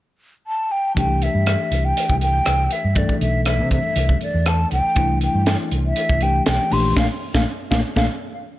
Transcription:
0.47 0.73 A5 medium
0.72 0.96 G5 medium
0.95 1.27 C2 medium
0.95 2.92 E3 soft
0.95 2.92 A3 soft
0.95 2.93 D4 soft
0.95 2.93 G4 soft
0.95 1.25 G5 medium
0.95 kick medium
0.95 closed hi-hat medium
1.22 1.86 E5 medium
1.22 closed hi-hat soft
1.35 1.55 G2 medium
1.46 cross-stick medium
1.46 closed hi-hat medium
1.71 1.91 C2 medium
1.71 closed hi-hat medium
1.85 2.20 G5 medium
1.97 closed hi-hat medium
2.10 2.39 C2 medium
2.10 kick medium
2.21 2.74 G5 medium
2.21 closed hi-hat soft
2.46 2.67 C2 medium
2.46 cross-stick medium
2.46 closed hi-hat medium
2.71 2.98 E5 medium
2.71 closed hi-hat soft
2.84 3.04 G2 medium
2.95 4.92 E3 soft
2.95 4.92 A3 soft
2.95 4.93 D4 soft
2.95 4.93 A4 soft
2.95 3.21 D5 medium
2.95 kick medium
2.95 closed hi-hat medium
3.09 kick medium
3.21 3.60 B1 medium
3.21 3.45 E5 medium
3.21 closed hi-hat medium
3.45 3.70 E5 medium
3.45 cross-stick medium
3.45 closed hi-hat medium
3.59 3.79 C3 medium
3.71 4.18 E5 medium
3.71 kick medium
3.71 closed hi-hat soft
3.96 4.16 C2 medium
3.96 closed hi-hat medium
4.09 kick medium
4.21 4.49 D5 medium
4.21 muted fingered electric bass stroke soft
4.21 closed hi-hat soft
4.34 4.64 E2 medium
4.46 4.72 A5 medium
4.46 cross-stick medium
4.46 closed hi-hat medium
4.71 4.82 C2 medium
4.71 5.19 G5 medium
4.71 closed hi-hat soft
4.85 muted fingered electric bass stroke soft
4.95 5.27 C2 medium
4.95 6.18 E3 soft
4.95 6.19 A3 soft
4.95 6.19 D4 soft
4.95 6.20 E4 medium
4.95 kick medium
4.95 closed hi-hat medium
5.21 5.56 G5 medium
5.21 closed hi-hat soft
5.35 5.55 G2 medium
5.46 snare medium
5.46 closed hi-hat medium
5.72 5.92 C2 medium
5.72 closed hi-hat medium
5.86 6.24 E5 medium
5.96 closed hi-hat medium
6.09 6.39 C2 medium
6.09 kick medium
6.21 6.69 E3 soft
6.21 6.70 A3 soft
6.21 6.71 D4 soft
6.21 6.72 G4 soft
6.21 6.47 G5 medium
6.21 closed hi-hat soft
6.46 6.57 B1 medium
6.46 6.74 G5 medium
6.46 snare medium
6.46 closed hi-hat medium
6.70 6.92 A#1 medium
6.70 6.95 E3 medium
6.70 6.95 A3 soft
6.70 6.95 D4 soft
6.70 6.97 G4 medium
6.70 6.97 C6 medium
6.70 open hi-hat medium
6.96 7.06 A#1 medium
6.96 7.05 A3 medium
6.96 7.05 A#3 medium
6.96 7.05 D4 medium
6.96 7.06 F5 medium
6.96 kick medium
6.96 snare medium
7.34 7.44 A#1 medium
7.34 7.42 A3 medium
7.34 7.42 A#3 medium
7.34 7.42 D4 medium
7.34 7.43 F5 medium
7.34 kick medium
7.34 snare medium
7.71 7.81 A#1 medium
7.71 7.80 A3 medium
7.71 7.80 A#3 medium
7.71 7.80 D4 medium
7.71 7.79 F5 medium
7.71 kick medium
7.71 snare medium
7.96 8.06 A#1 medium
7.96 8.05 A3 medium
7.96 8.05 A#3 medium
7.96 8.05 D4 medium
7.96 8.05 F5 medium
7.96 kick medium
7.96 snare medium

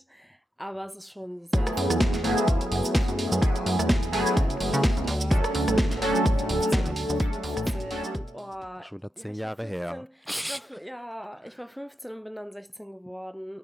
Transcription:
1.53 2.22 F#3 medium
1.53 2.22 A3 medium
1.53 2.22 B3 medium
1.53 2.22 E4 medium
1.53 2.22 G#4 medium
1.53 kick loud
1.53 closed hi-hat medium
1.53 shaker soft
1.67 cross-stick medium
1.67 closed hi-hat medium
1.67 shaker soft
1.77 1.88 F#2 medium
1.77 open hi-hat loud
1.90 2.26 E2 medium
1.90 cross-stick medium
1.90 closed hi-hat soft
1.90 shaker medium
2.00 kick loud
2.00 snare loud
2.00 closed hi-hat medium
2.00 shaker soft
2.13 snare soft
2.13 closed hi-hat medium
2.13 shaker soft
2.24 2.35 F#1 medium
2.24 3.40 F#3 medium
2.24 3.40 A3 medium
2.24 3.40 B3 medium
2.24 3.40 E4 medium
2.24 3.40 G#4 loud
2.24 open hi-hat loud
2.37 shaker medium
2.48 2.59 E2 medium
2.48 kick loud
2.48 closed hi-hat medium
2.48 shaker soft
2.61 closed hi-hat medium
2.61 shaker soft
2.71 2.82 F#1 medium
2.71 open hi-hat loud
2.85 shaker medium
2.95 kick loud
2.95 snare loud
2.95 closed hi-hat medium
2.95 shaker medium
3.08 3.27 F#2 medium
3.08 closed hi-hat medium
3.08 shaker soft
3.19 open hi-hat loud
3.32 3.40 F#2 medium
3.32 shaker medium
3.41 4.10 F#3 medium
3.41 4.10 A3 medium
3.41 4.11 B3 medium
3.41 4.11 E4 medium
3.41 4.11 G#4 medium
3.41 kick loud
3.41 closed hi-hat medium
3.41 shaker soft
3.56 closed hi-hat medium
3.56 shaker soft
3.66 3.77 F#2 loud
3.66 open hi-hat loud
3.79 4.15 E2 medium
3.79 cross-stick medium
3.79 closed hi-hat soft
3.79 shaker medium
3.89 kick loud
3.89 snare loud
3.89 closed hi-hat medium
3.89 shaker soft
4.03 closed hi-hat medium
4.03 shaker soft
4.12 4.24 F#1 medium
4.12 5.06 F#3 loud
4.12 5.06 A3 medium
4.12 5.07 B3 medium
4.12 5.07 E4 medium
4.12 5.07 G#4 loud
4.12 open hi-hat loud
4.26 shaker medium
4.37 4.56 C#3 medium
4.37 kick loud
4.37 closed hi-hat medium
4.37 shaker soft
4.50 closed hi-hat medium
4.50 shaker soft
4.60 4.71 F#1 medium
4.60 open hi-hat loud
4.74 4.82 C#3 loud
4.74 shaker medium
4.83 kick loud
4.83 snare loud
4.83 closed hi-hat medium
4.83 shaker medium
4.97 5.06 C#2 medium
4.97 closed hi-hat medium
4.97 shaker soft
5.07 5.40 D2 loud
5.07 open hi-hat loud
5.21 shaker medium
5.30 5.99 F#3 medium
5.30 6.00 A3 medium
5.30 6.00 C#4 medium
5.30 6.00 D4 medium
5.30 6.00 A4 medium
5.30 kick loud
5.30 closed hi-hat medium
5.30 shaker soft
5.44 cross-stick medium
5.44 closed hi-hat soft
5.44 shaker soft
5.55 5.66 D2 medium
5.55 open hi-hat loud
5.68 6.04 A1 medium
5.68 cross-stick medium
5.68 closed hi-hat soft
5.68 shaker medium
5.78 kick loud
5.78 snare loud
5.78 closed hi-hat medium
5.78 shaker medium
5.91 snare soft
5.91 closed hi-hat medium
5.91 shaker soft
6.02 6.13 D1 medium
6.02 7.18 F#3 medium
6.02 7.18 A3 medium
6.02 7.18 C#4 medium
6.02 7.18 D4 medium
6.02 7.18 A4 loud
6.02 open hi-hat loud
6.15 shaker medium
6.26 6.36 A1 medium
6.26 kick loud
6.26 closed hi-hat medium
6.26 shaker soft
6.39 closed hi-hat medium
6.39 shaker soft
6.49 6.60 D1 loud
6.49 open hi-hat loud
6.62 shaker medium
6.72 kick loud
6.72 snare loud
6.72 closed hi-hat medium
6.72 shaker medium
6.86 7.05 D2 medium
6.86 closed hi-hat soft
6.86 shaker soft
6.96 open hi-hat loud
7.09 7.18 D2 medium
7.09 shaker medium
7.20 7.89 F#3 medium
7.20 7.89 A3 medium
7.20 7.89 C#4 medium
7.20 7.89 D4 medium
7.20 7.89 A4 medium
7.20 kick loud
7.20 closed hi-hat medium
7.20 shaker soft
7.33 closed hi-hat soft
7.33 shaker soft
7.43 7.54 D2 loud
7.43 open hi-hat loud
7.57 7.93 A1 medium
7.57 cross-stick medium
7.57 closed hi-hat soft
7.57 shaker medium
7.67 kick loud
7.67 snare loud
7.67 closed hi-hat medium
7.67 shaker medium
7.80 closed hi-hat medium
7.80 shaker soft
7.91 8.02 D1 medium
7.91 9.07 F#3 medium
7.91 9.07 A3 medium
7.91 9.07 C#4 medium
7.91 9.07 D4 medium
7.91 9.07 A4 loud
7.91 open hi-hat loud
8.04 shaker medium
8.15 8.53 B2 medium
8.15 kick loud
8.15 closed hi-hat medium
8.15 shaker medium
8.28 closed hi-hat soft
8.28 shaker soft
8.38 open hi-hat loud
8.51 8.60 D1 loud
8.51 shaker medium
8.62 kick loud
8.62 snare loud
8.62 closed hi-hat medium
8.62 shaker medium
8.75 closed hi-hat soft
8.75 shaker soft
8.86 8.96 A1 soft
8.86 open hi-hat loud
8.99 9.07 A1 medium
8.99 shaker medium

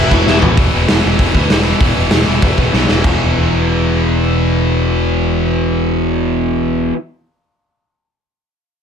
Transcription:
0.00 0.12 E2 loud
0.00 0.25 E2 medium
0.00 0.11 B2 medium
0.00 0.27 B2 medium
0.00 0.11 E3 loud
0.00 0.25 E3 medium
0.00 0.37 E4 medium
0.00 0.37 E5 medium
0.11 0.25 E1 medium
0.11 0.27 E2 medium
0.11 0.28 B2 medium
0.11 0.28 E3 medium
0.11 kick medium
0.11 crash medium
0.26 0.41 E1 medium
0.26 0.56 E2 medium
0.26 0.44 E2 medium
0.26 0.57 B2 medium
0.26 0.43 B2 medium
0.26 0.43 E3 loud
0.26 0.58 E3 loud
0.26 snare medium
0.42 0.56 A1 medium
0.42 0.58 E2 medium
0.42 0.57 B2 medium
0.42 0.57 E3 medium
0.42 floor tom loud
0.57 0.69 E1 medium
0.57 0.74 E2 medium
0.57 0.72 B2 loud
0.57 0.72 E3 loud
0.57 kick loud
0.57 open hi-hat medium
0.73 0.85 E1 medium
0.73 0.88 E2 medium
0.73 0.89 B2 medium
0.73 0.90 E3 medium
0.88 1.00 E1 medium
0.88 1.05 E2 medium
0.88 1.03 B2 medium
0.88 1.04 E3 medium
0.88 snare loud
0.88 open hi-hat medium
1.04 1.16 E1 medium
1.04 1.18 E2 medium
1.04 1.18 B2 medium
1.04 1.19 E3 medium
1.19 1.30 E1 medium
1.19 1.34 E2 medium
1.19 1.33 B2 loud
1.19 1.33 E3 loud
1.19 kick loud
1.19 open hi-hat medium
1.34 1.46 D2 medium
1.34 1.51 E2 medium
1.34 1.50 B2 medium
1.34 1.52 E3 medium
1.34 kick medium
1.50 1.72 E1 medium
1.50 1.67 E2 medium
1.50 1.65 B2 medium
1.50 1.65 E3 medium
1.50 snare loud
1.50 open hi-hat medium
1.66 1.80 E2 medium
1.66 1.81 B2 medium
1.66 1.81 E3 medium
1.80 1.92 E1 medium
1.80 1.96 E2 medium
1.80 1.95 B2 medium
1.80 1.95 E3 loud
1.80 kick loud
1.80 open hi-hat medium
1.96 2.08 E1 medium
1.96 2.10 E2 medium
1.96 2.11 B2 medium
1.96 2.12 E3 medium
2.11 2.23 E1 medium
2.11 2.27 E2 medium
2.11 2.26 B2 medium
2.11 2.25 E3 medium
2.11 snare loud
2.11 open hi-hat medium
2.27 2.38 E1 medium
2.27 2.42 E2 medium
2.27 2.43 B2 medium
2.27 2.43 E3 medium
2.42 2.54 E1 medium
2.42 2.58 E2 medium
2.42 2.58 B2 loud
2.42 2.57 E3 medium
2.42 kick loud
2.42 open hi-hat medium
2.58 2.69 E1 medium
2.58 2.72 E2 medium
2.58 2.73 B2 medium
2.58 2.74 E3 medium
2.58 kick medium
2.73 2.85 B1 medium
2.73 2.88 E2 medium
2.73 2.87 B2 medium
2.73 2.87 E3 medium
2.73 snare medium
2.88 3.01 E1 medium
2.88 3.02 E2 medium
2.88 3.04 B2 medium
2.88 3.03 E3 medium
2.88 snare medium
3.03 6.91 E1 medium
3.03 6.93 E2 medium
3.03 6.95 B2 medium
3.03 kick medium
3.03 floor tom medium
3.03 crash medium
3.08 6.98 E3 medium

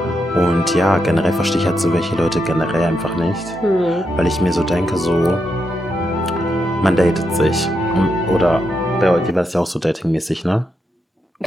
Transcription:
0.00 0.27 B3 medium
0.00 0.26 G4 medium
0.00 1.18 G5 medium
0.04 0.13 E1 medium
0.04 0.12 E2 medium
0.04 0.28 G4 soft
0.04 0.27 B4 soft
0.04 0.27 E5 soft
0.27 2.10 G1 medium
0.27 2.10 G2 medium
0.27 2.10 B3 medium
0.27 2.57 E4 medium
0.27 1.16 E4 medium
0.27 1.17 B4 medium
0.27 1.16 E5 medium
0.27 0.51 E6 medium
0.52 0.73 D6 medium
0.74 0.80 C#6 medium
0.98 1.04 B5 medium
1.19 2.13 E4 soft
1.19 2.13 B4 medium
1.19 2.12 E5 soft
1.19 1.66 G5 medium
1.19 1.32 B5 medium
1.33 1.46 D6 medium
1.45 1.67 E6 medium
1.66 2.16 E5 soft
1.66 1.93 C#6 medium
1.91 2.18 B5 medium
2.13 3.80 A1 soft
2.13 3.80 A2 soft
2.13 2.56 A3 soft
2.13 2.61 E4 soft
2.13 2.61 A4 soft
2.13 3.80 A4 soft
2.13 2.60 E5 soft
2.13 2.66 D6 medium
2.61 3.28 A3 medium
2.61 3.82 E4 soft
2.61 3.81 A4 soft
2.61 3.81 E5 soft
2.61 3.09 C#6 medium
3.10 3.21 B5 medium
3.22 3.27 A5 soft
3.32 3.67 B3 soft
3.32 3.38 G5 medium
3.46 3.51 E5 soft
3.56 3.68 F#5 soft
3.70 3.75 E5 soft
3.80 4.04 C#4 soft
3.80 3.94 F#5 medium
3.93 4.04 G5 soft
4.04 4.45 D2 medium
4.04 4.46 D3 medium
4.04 4.27 D4 soft
4.04 5.87 F#4 soft
4.04 4.27 A4 soft
4.04 4.27 F#5 soft
4.04 4.74 A5 medium
4.28 4.51 F#4 soft
4.28 4.52 F#4 soft
4.28 4.51 D5 soft
4.51 4.92 D2 soft
4.51 4.92 D3 medium
4.51 4.76 D4 soft
4.51 4.75 A4 soft
4.51 4.74 F#5 soft
4.74 4.99 F#4 soft
4.74 4.98 D5 soft
4.74 4.98 B5 medium
4.97 5.39 B1 medium
4.97 5.39 B2 medium
4.97 5.90 F#3 soft
4.97 5.20 D4 soft
4.97 5.20 B4 soft
4.97 5.87 F#5 medium
4.97 5.20 F#5 soft
4.97 5.23 C#6 medium
5.22 5.45 F#4 soft
5.22 5.45 D5 soft
5.22 5.44 D6 medium
5.43 5.86 B1 medium
5.43 5.87 B2 medium
5.43 5.68 D4 soft
5.43 5.67 B4 soft
5.43 5.69 F#5 soft
5.43 5.50 C#6 medium
5.68 5.92 F#4 soft
5.68 5.91 D5 soft
5.68 5.92 B5 medium
5.90 6.32 E1 medium
5.90 6.32 E2 medium
5.90 7.76 G3 medium
5.90 6.13 E4 soft
5.90 9.12 E4 medium
5.90 6.13 B4 soft
5.90 6.40 E5 medium
5.90 6.12 G5 soft
5.90 6.15 G5 medium
6.14 6.38 G4 soft
6.14 6.37 E5 soft
6.14 6.38 A5 medium
6.37 6.78 E1 medium
6.37 6.78 E2 medium
6.37 6.61 E4 soft
6.37 6.61 B4 soft
6.37 8.68 B4 medium
6.37 6.61 G5 soft
6.37 7.02 B5 medium
6.60 6.84 G4 soft
6.60 6.84 E5 soft
6.83 7.24 E1 medium
6.83 7.25 E2 medium
6.83 7.05 E4 medium
6.83 7.05 B4 medium
6.83 7.05 G5 soft
7.06 7.29 G4 soft
7.06 7.30 G4 soft
7.06 7.29 E5 soft
7.28 7.70 E1 medium
7.28 7.70 E2 medium
7.28 7.53 E4 soft
7.28 7.53 B4 medium
7.28 7.52 G5 soft
7.28 7.50 A5 medium
7.51 7.76 G4 soft
7.51 7.76 E5 soft
7.51 7.75 G5 medium
7.75 8.16 A1 medium
7.75 8.17 A2 medium
7.75 8.66 F#3 medium
7.75 7.97 E4 soft
7.75 7.98 C5 soft
7.75 7.97 F#5 soft
7.75 8.47 A5 medium
7.99 8.22 F#4 soft
7.99 8.22 A4 soft
7.99 8.22 E5 soft
8.21 8.63 A1 medium
8.21 8.63 A2 medium
8.21 8.45 E4 soft
8.21 8.46 C5 soft
8.21 8.45 F#5 soft
8.45 8.68 F#4 soft
8.45 8.69 A4 soft
8.45 8.68 E5 soft
8.45 8.70 B5 medium
8.68 9.10 B1 medium
8.68 9.11 B2 medium
8.68 9.16 G3 soft
8.68 8.90 E4 soft
8.68 8.91 B4 soft
8.68 9.17 D5 medium
8.68 8.90 G5 soft
8.68 8.91 A5 medium
8.91 9.15 G4 soft
8.91 9.17 G4 soft
8.91 9.16 E5 soft
8.91 9.17 G5 medium
9.15 9.31 B1 soft
9.15 9.31 B2 soft
9.15 9.31 A3 soft
9.15 9.31 D#4 soft
9.15 9.31 F#4 soft
9.15 9.31 B4 soft
9.15 9.31 D#5 soft
9.15 9.31 F#5 medium
9.15 9.31 F#5 soft

